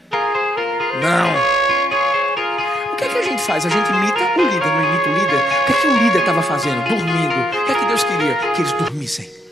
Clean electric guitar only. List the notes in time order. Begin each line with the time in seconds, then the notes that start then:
0.13 F4 A#4
0.35 G#4 C5
0.57 F4 A#4
0.80 F4 G#4
1.02 F4 A#4
1.24 F4 G#4
1.69 C#4 F4
1.91 F4 G#4
2.14 G#4 C5
2.37 F4 A#4
2.58 F4 G#4
3.03 C#4 F4
3.26 F4 G#4
3.48 F4 G#4
3.71 F4 A#4
3.93 G#4 C5
4.16 F4 A#4
4.39 F4 G#4
4.61 F4 A#4
4.83 F4 G#4
5.29 C#4 F4
5.51 F4 G#4
5.73 G#4 C5
5.95 F4 A#4
6.18 F4 G#4
6.63 C#4 F4
6.86 F4 G#4
7.07 F4 G#4
7.30 F4 A#4
7.52 G#4 C5
7.75 F4 A#4
7.97 F4 G#4
8.20 F4 A#4
8.42 F4 G#4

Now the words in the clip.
Não. O que é que a gente faz? A gente imita o líder, não imita o líder? O que é que o líder estava fazendo? Dormindo. O que é que Deus queria? Que eles dormissem